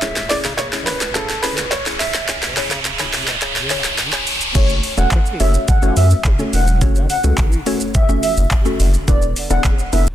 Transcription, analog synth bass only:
0.02 C#2
0.45 C#3
0.59 C#3
1.01 C#2
1.16 C#3
1.58 C#2
2.00 B1
2.29 C#2
2.71 C#3
2.85 C#3
3.28 C#2
3.42 C#3
3.84 C#2
3.98 C#2
4.27 E1
4.55 F#1
4.97 E1
5.40 F#1
5.82 F#1
5.97 F#2
6.25 F#1
6.53 E1
6.81 F#1
7.24 C#2
7.38 A1
8.09 F#1
8.37 F#1
8.80 F#1
9.08 E1
9.50 E1
9.93 F#1

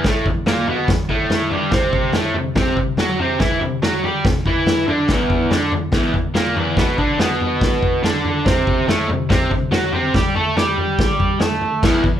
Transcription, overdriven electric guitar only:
0.06 A2 A3
0.27 E2
0.47 A#2 A#3
0.68 B2 B3
0.89 E2
1.09 A2 A3
1.51 G2 G3
1.71 C3 C4
2.14 A2 A3
2.36 C3
2.56 C3 C4
2.78 C3
2.99 F#3 F#4
3.19 C3 C4
3.40 E3 E4
3.61 C3
3.82 F#3 F#4
4.04 G3 G4
4.25 C3
4.47 E3 E4
4.88 D3 D4
5.09 E2 E3
5.51 D3 D4
5.73 E2
5.93 E2 E3
6.14 E2
6.34 A#2 A#3
6.55 E2 E3
6.77 B2 B3
6.98 D3 D4
7.19 B2 B3
8.03 D3 D4
8.46 C3 C4
8.88 A2 A3
9.10 C3
9.29 C3 C4
9.51 C3
9.71 F#3 F#4
9.93 C3 C4
10.14 G3 G4
10.36 A3 A4
10.57 G3 G4
11.41 A3 A4
11.83 E2 E3
12.04 E2

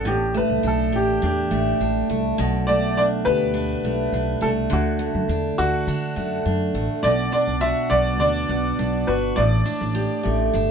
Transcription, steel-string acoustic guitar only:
Already playing: B3 D4 F#4
0.05 A2
0.34 A3
0.63 D4
0.92 G4
1.22 D4
1.51 A3
1.81 D4
2.10 A3
2.38 B2
2.69 A3
2.98 D4
3.26 G4
3.54 D4
3.85 A3
4.14 D4
4.41 A3
4.70 D3
4.99 A3
5.29 D4
5.59 F#4
5.88 D4
6.16 A3
6.46 D4
6.75 A3
7.04 B2
7.32 D4
7.61 F#4
7.90 B3
8.20 D4
8.49 B3
8.79 D4
9.08 F#4
9.36 A2
9.66 D4
9.95 G4
10.23 A3
10.54 D4

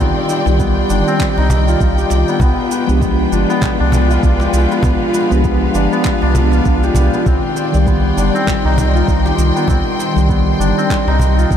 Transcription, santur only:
Already playing: D#4 F4 G4
0.00 C4
0.29 C5
0.59 B3
0.90 D4
1.07 C4
1.38 D#4
1.68 F4
1.98 G4
2.28 B3
2.41 B3
2.72 B4
3.02 B3
3.32 D4
3.50 B3
3.80 D4
4.10 F4
4.41 G4
4.71 B3
4.84 B3
5.15 B4
5.44 B3
5.75 D4
5.92 B3
6.22 D4
6.53 F4
6.83 G4
7.14 B3
7.27 C4
7.56 C5
7.87 B3
8.17 D4
8.35 C4
8.65 D#4
8.95 F4
9.25 G4
9.56 B3
9.69 C4
9.99 C5
10.29 B3
10.60 D4
10.78 C4
11.08 D#4
11.38 F4

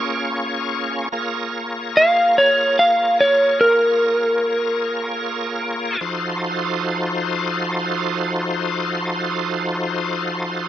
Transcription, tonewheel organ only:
Already playing: A#3 C#4 F4 G#4 C#5
1.12 A#3 F4 G#4 A#4 C#5
6.01 F3 D#4 F#4 A4 C5

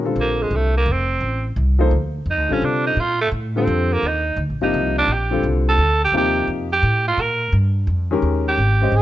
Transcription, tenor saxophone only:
0.20 A#3
0.42 G#3
0.55 A3
0.77 A#3
0.92 C4
2.30 D#4
2.52 C#4
2.65 D4
2.86 D#4
3.00 F4
3.21 A3
3.57 C4
3.93 A#3
4.07 D#4
4.63 D#4
4.98 D4
5.13 G4
5.68 A4
6.04 G4
6.17 G4
6.72 G4
7.08 F4
7.21 A#4
8.48 G4
8.96 G#4

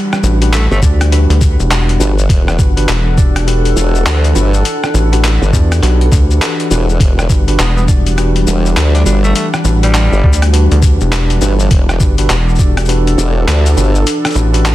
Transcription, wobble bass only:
0.71 G1
2.00 G1
2.29 E1
3.76 E1
4.06 D2
4.36 G1
5.42 G1
6.71 E1
7.00 E1
8.47 E1
8.76 D2
9.06 G1
10.12 G1
11.41 G1
11.71 E1
13.18 E1
13.47 D2
13.77 G1

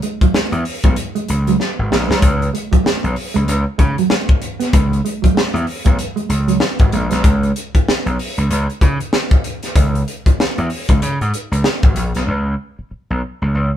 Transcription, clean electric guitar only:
0.03 G#3
0.21 F#3
0.34 G#3
0.54 muted clean electric guitar stroke
0.85 G#3
1.15 G#3
1.29 muted clean electric guitar stroke
1.48 F#3
1.59 muted clean electric guitar stroke
1.91 G#3
2.08 G#3
2.40 muted clean electric guitar stroke
2.54 G#3
2.72 F#3
2.84 G#3
3.04 muted clean electric guitar stroke
3.34 G#3
3.48 muted clean electric guitar stroke
3.78 G#3
3.99 F#3
4.11 G#3
4.41 muted clean electric guitar stroke
4.60 B3
4.92 muted clean electric guitar stroke
5.05 G#3
5.22 F#3
5.35 G#3
5.55 muted clean electric guitar stroke
5.85 G#3
6.16 G#3
6.29 muted clean electric guitar stroke
6.48 F#3
6.62 muted clean electric guitar stroke
6.93 G#3
7.11 G#3

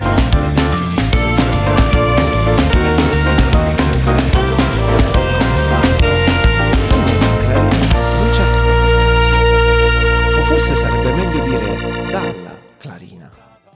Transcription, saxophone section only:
Already playing: A#3 C4 D#4 F4
1.13 D4 F4 A4
1.37 A#4
1.50 D5
1.75 D5
1.91 F4 A4 D5
2.56 C5
2.70 F#4 A#4
2.97 A4
3.13 F#4 A#4
4.34 A#3 E4 G4
4.61 A#4
4.74 G4 A#4 D5
5.14 D#4 G4 C5
5.56 D#4 G4 C5
6.01 D4 F4 A#4
6.74 C4 D#4 A4
7.92 A#4

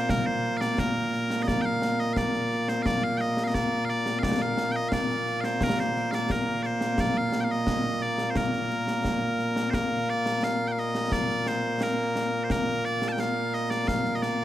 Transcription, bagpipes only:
Already playing: A#2 A#3
0.10 A#4
0.26 C5
0.57 D5 F5
0.79 A#4
1.42 D#5
1.48 D5
1.62 F5 G5
2.00 D#5
2.13 F5
2.18 D5
2.69 C5
2.83 D5 F5
3.04 F5
3.17 D#5 G5
3.44 D#5 F5
3.55 D5
3.85 F5
3.90 D5
4.19 F5
4.23 D5
4.42 F5
4.72 G5
4.76 D#5
4.89 F5
4.93 D5
5.41 C5 F5
5.63 A#4
5.80 C5
6.11 D5 F5
6.31 A#4
6.63 C5 D5
7.00 D5
7.18 F5
7.40 F5 G5
7.51 D#5
8.02 D5
8.30 C5
8.37 A#4
9.70 A#4 C5
10.10 D5
10.44 F5
10.68 G5
10.72 F5
10.79 D#5
11.13 D5
11.48 C5
11.83 A#4
12.44 C5
12.51 A#4
12.85 D5
13.08 G5 A5
13.20 F5
13.54 D#5
13.70 D5
13.88 F5
14.15 D#5
14.23 D5

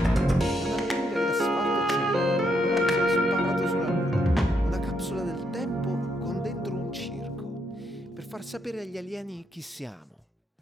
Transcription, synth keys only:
0.15 F3 A#3 C#4 C5
0.40 G#3 C#4 F4 A#4
0.65 G#3 C#4 F4 A#4
0.90 G#3 C#4 F4 A#4
1.15 G#3 C#4 F4 A#4
1.40 G#3 C#4 F4 A#4
1.65 G#3 C#4 F4 A#4
1.89 G#3 C#4 F4 G#4
2.14 F#3 C#4 F4 A#4
2.64 F#3 C#4 F4 C5
2.88 F#3 C#4 F4 A#4
3.13 F#3 C#4 F4 A#4
3.38 F#3 C#4 F4 A#4
3.63 F#3 C#4 F4 A#4
3.88 F#3 C#4 F4 C5
4.12 F#3 C#4 F4 C5
4.35 G#3 C#4 F4
4.39 A#4

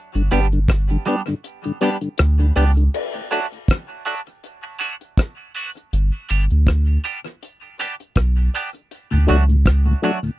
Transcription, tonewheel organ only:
0.15 G2 D3
0.31 G3 B3 D4
0.53 G2 D3
0.91 G2 D3
1.07 G3 B3 D4
1.28 G2 D3
1.65 G2 D3
1.81 G3 B3 D4
2.01 G2 D3
2.39 G2 D3
2.56 G3 B3 D4
2.77 G2 D3
3.15 D2 A2
3.31 F#3 A3 D4
3.52 D2 A2
3.89 D2 A2
4.06 F#3 A3 D4
4.27 D2 A2
4.65 D2 A2
4.81 F#3 A3 D4
5.54 F#3 A3 D4
6.13 G2 D3
6.30 G3 B3 D4
6.87 G2 D3
7.04 G3 B3 D4
7.62 G2 D3
7.78 G3 B3 D4
8.37 G2 D3
8.53 G3 B3 D4
8.74 G2 D3
9.11 D2 A2
9.27 F#3 A3 D4
9.48 D2 A2
9.85 D2 A2
10.02 F#3 A3 D4
10.23 D2 A2

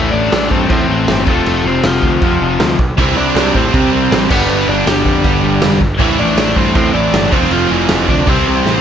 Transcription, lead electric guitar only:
Already playing: E3 E4
0.11 D4 D5
0.51 C4 C5
0.69 C4 C5
1.28 A3 A4
1.48 A3 A4
1.68 C4 C5
1.85 F3 F4
2.98 E3 E4
3.17 D4 D5
3.56 C4 C5
3.74 C4 C5
4.31 B3 B4
4.49 B3 B4
4.69 D4 D5
4.87 G3 G4
6.01 E3 E4
6.19 D4 D5
6.39 D4 D5
6.57 C4 C5
6.76 C4 C5
6.94 D4 D5
7.32 C4 C5
7.52 F3 F4
7.71 E3 E4
8.10 D4 D5
8.29 C4 C5

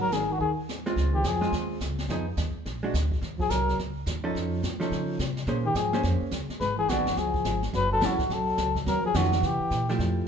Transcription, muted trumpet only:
0.01 A#4
0.13 G#4
0.32 F#4
0.41 G#4
1.14 G4
1.27 G#4
3.41 G#4
3.50 A#4
5.66 G4
5.76 G#4
6.60 B4
6.79 G#4
6.89 F#4
7.18 G#4
7.76 B4
7.92 A4
8.05 F#4
8.33 A4
8.88 A#4
9.06 G#4
9.16 F#4
9.46 G4

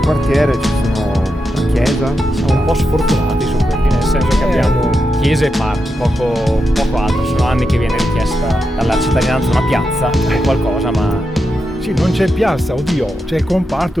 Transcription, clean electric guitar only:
0.06 C#5
2.19 A4
2.50 G#4
3.01 A4
3.11 G#4
3.62 F#4
3.73 G#4
4.04 A4
4.23 B4
4.65 A4
7.10 C#5
7.90 B4
8.31 G#4
8.51 F#4
8.62 G#4
8.93 A4
9.53 B4
9.84 A4

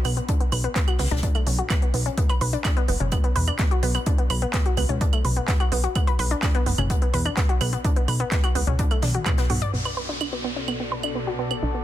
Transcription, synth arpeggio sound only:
0.05 B3
0.17 B3
0.29 D4
0.40 B3
0.52 B4
0.64 B3
0.76 B3
0.88 F#4
0.99 B3
1.11 D4
1.23 D4
1.35 A3
1.47 C#4
1.59 F#4
1.70 B3
1.82 B3
1.94 B3
2.06 C#4
2.18 B3
2.29 B4
2.41 B4
2.53 D4
2.65 D4
2.77 B3
2.88 B3
3.00 C#4
3.12 B3
3.24 B3
3.36 B4
3.48 D4
3.59 B3
3.71 F#4
3.83 B3
3.95 B3
4.06 D4
4.18 B3
4.30 B4
4.42 B3
4.54 B3
4.66 F#4
4.77 B3
4.89 C#4
5.01 D4
5.13 A3
5.25 B4
5.37 B3
5.48 B3
5.60 F#4
5.72 B3
5.84 F#4
5.95 B3
6.07 B4
6.19 B4
6.31 D4
6.43 D4
6.55 B3
6.66 B3
6.78 C#4
6.90 B3
7.02 B3
7.14 B4
7.25 D4
7.37 B3
7.49 F#4
7.61 B3
7.73 B3
7.84 D4
7.96 B3
8.08 B4
8.20 B3
8.32 B3
8.44 F#4
8.55 B3
8.67 C#4
8.79 D4
8.91 A3
9.03 D4
9.15 F#4
9.26 B3
9.38 B3
9.50 F#4
9.62 D5
9.73 B3
9.85 B4
9.97 B4
10.09 D4
10.21 D4
10.33 B3
10.44 B3
10.56 C#4
10.68 B3
10.80 B3
10.92 B4
11.04 D4
11.15 B3
11.27 F#4
11.39 B3
11.51 B3
11.63 D4
11.74 B3

